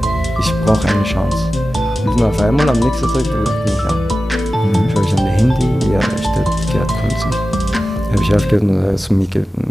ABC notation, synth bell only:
X:1
M:4/4
L:1/16
Q:1/4=140
K:Am
V:1 name="Synth bell"
c'3 d' c'2 d'2 c'4 c'2 z2 | a3 b4- b d'2 b2 d'4 | d'3 e' d'2 b4 a2 a2 b2 | g3 a4- a c'2 a2 c'4 |
c'3 d' c'2 d'2 c'4 c'2 z2 |]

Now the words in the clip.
ich brauche eine Chance. Und dann auf einmal am nächsten Tag ruft mich an. Mhm. Ich an die Handy, ja, steht Gerd Kunze. Habe ich aufgehört und er zu mir